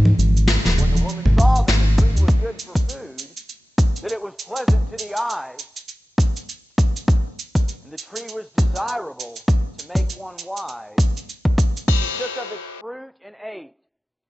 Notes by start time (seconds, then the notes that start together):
Already playing: G#2
0.05 high conga
0.18 G#1, cabasa
0.37 cabasa
0.48 snare, cabasa
0.65 D#1, snare, high conga
0.78 low conga, cabasa
0.95 high conga, cabasa
1.09 cabasa
1.25 G#1, low conga
1.38 kick, cabasa
1.56 cabasa
1.68 G#1, snare, cabasa
1.98 kick, cabasa
2.16 D#2, cabasa
2.28 kick, cabasa
2.59 cabasa
2.75 kick, cabasa
2.89 cabasa
3.18 cabasa
3.37 cabasa
3.49 cabasa
3.78 kick, cabasa
3.96 cabasa
4.09 cabasa
4.39 cabasa
4.56 cabasa
4.68 kick, cabasa
4.99 cabasa
5.17 cabasa
5.30 cabasa
5.59 cabasa
5.76 cabasa
5.88 cabasa
6.18 kick, cabasa
6.36 cabasa
6.49 cabasa
6.78 kick, cabasa
6.96 cabasa
7.08 kick, cabasa
7.39 cabasa
7.55 kick, cabasa
7.68 cabasa
7.98 cabasa
8.16 cabasa
8.28 cabasa
8.58 kick, cabasa
8.76 cabasa
8.88 cabasa
9.20 cabasa
9.36 cabasa
9.48 kick, cabasa
9.79 cabasa
9.95 kick, cabasa
10.10 cabasa
10.39 cabasa
10.57 cabasa
10.68 cabasa
10.98 kick, cabasa
11.17 cabasa
11.29 cabasa
11.45 kick
11.58 kick, cabasa
11.77 cabasa
11.88 kick, crash